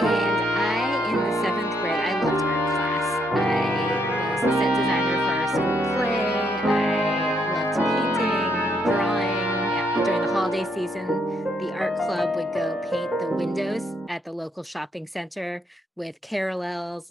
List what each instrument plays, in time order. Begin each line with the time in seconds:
0.01 upright piano A#1 A#2 A#3 D#4 F4 G#4 A4, horn section D#4 F4 A#4
0.10 upright piano A#4
0.78 horn section C5
1.11 upright piano A#1 A#2 A#3 D4 F4 G#4 A#4, horn section G#3
1.16 horn section D4 F4
1.90 horn section G4
2.22 upright piano D#2 D#3 A#3 D4 F#4 A#4, horn section D4
2.26 horn section A#3 F4
2.31 upright piano G4
3.31 upright piano G1 G2 B2 D#4 F4 G4
3.35 horn section A#3 B3 G4, upright piano A#4
4.10 horn section G#4
4.42 upright piano C2 C3 A#3 C4 D#4 G4 A#4
4.47 horn section D#4 G4 A#4
5.53 upright piano D#2 D#3 B3 C#4 D#4 F#4
5.57 upright piano G3, horn section B3 C#4 F#4
6.32 horn section G4
6.63 upright piano G#1 G#2 G#3 C4 D#4 G#4 G5
6.68 horn section C4 D#4 G#4
7.74 upright piano F1 F2 A3 C#4 D#4 F4 G#5, horn section D#4 G#4 B4
8.16 horn section A4
8.53 horn section A4
8.85 upright piano A#1 A#2 A#3 D4 F4 A#4 D5
8.89 horn section D4 F4 A#4
9.96 upright piano A#3 D4 F4 A#4 C#5
10.05 upright piano D5
11.08 upright piano D#3 G3 D4 A#4
11.45 upright piano C5
11.81 upright piano D#5
11.99 upright piano F5
12.18 upright piano D#5
12.55 upright piano D5
12.92 upright piano C5
13.12 upright piano A#4
13.30 upright piano D#3 G3 C4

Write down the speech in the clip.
And I, in the seventh grade, I loved art class. I was the set designer for our school play. I loved painting, drawing. During the holiday season, the art club would go paint the windows at the local shopping center with carousels